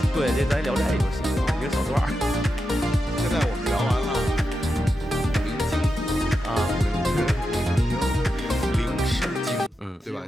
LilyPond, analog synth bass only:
\new Staff \with { instrumentName = "Analog synth bass" } { \clef bass \time 4/4 \key c \minor \tempo 4 = 124 r8 c,16 c,16 r8 c,16 c,16 r16 c,16 c,16 c,16 r8 c,16 g,,16 | r8 bes,,16 bes,,16 r8 bes,,16 bes,,16 r16 bes,,16 bes,,16 bes,,16 r8 bes,,16 bes,16 | r8 ees,,16 ees,,16 r8 ees,,16 ees,,16 r16 ees,,16 ees,,16 ees,,16 r8 ees,,16 ees,16 | r8 f,,16 f,,16 r8 f,,16 f,,16 r16 f,,16 f,,16 f,,16 r8 f,,16 f,16 |
r8 c,16 c,16 r8 c,16 c,16 r16 c,16 c,16 c,16 r4 | }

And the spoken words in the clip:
对，这在《聊斋》里头写的哦一个小段儿。现在我们聊完了，嗯，古灵精，啊，古灵古灵灵灵灵师经，嗯对吧？